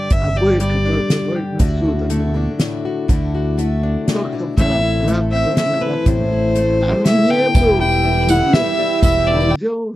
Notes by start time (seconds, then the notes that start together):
Already playing: G2 D4 D5
0.10 G1 G2 E5, kick, closed hi-hat
0.36 G4 D5
0.60 G3 D5, closed hi-hat
0.85 D4
1.10 D3, snare, closed hi-hat
1.36 G4
1.59 D2 D3 A3 D4 E4 F#4, kick, closed hi-hat
1.85 F#4
2.09 A3 D4 E4 F#4, closed hi-hat
2.34 D4 E4 F#4
2.59 A2 A3 D4 E4 F#4, snare, closed hi-hat
2.85 F#4
3.08 D2 D3 A3 D4 E4 F#4, kick, closed hi-hat
3.35 F#4
3.57 A3 D4 E4 F#4, closed hi-hat
3.83 D4
4.08 C3 A3 D4 E4 F#4, snare, closed hi-hat
4.33 B2 D4 E4 F#4
4.57 A1 A2 A3 C4 E4 A4 C5 E5, kick, closed hi-hat
4.83 E4
5.07 A3 C4 E4 A4, closed hi-hat
5.32 C4 E5
5.56 E3 A3 C4 E4 A4 E5, snare, closed hi-hat
5.81 C4 E4 A4 B4
6.06 A1 A2 A3 C4 E4 A4 C5, kick, closed hi-hat
6.32 E4
6.55 A3 C4 E4 A4, closed hi-hat
6.81 C4 E4 A4
7.05 C3 A3 C4 E4 A4 E5, snare, closed hi-hat
7.29 D3 C4 E4 A4 G5
7.54 E1 E2 B2 E3 G3 B3 E4 G4 B4 E5 G5 E6, kick, ride, tambourine
7.79 G3 B3 E4 B4 E5 G5, ride
7.92 tambourine
8.03 E3 G3 B3 E4 G4 B4 E5, ride
8.28 E3 G3 B3 E4 G4 B4 E5 F#5, tambourine
8.53 E3 G3 B3 E4 G4 B4 E5, snare, ride
8.78 E3 G3 B3 E4 G4 B4 D5
9.02 E1 E2 B2 E3 G3 B3 E4 G4 B4 E5, kick, ride, tambourine
9.27 G3 B3 E4 B4 D5 E5
9.40 tambourine
9.51 E3 G3 B3 E4 B4 E5 G5, ride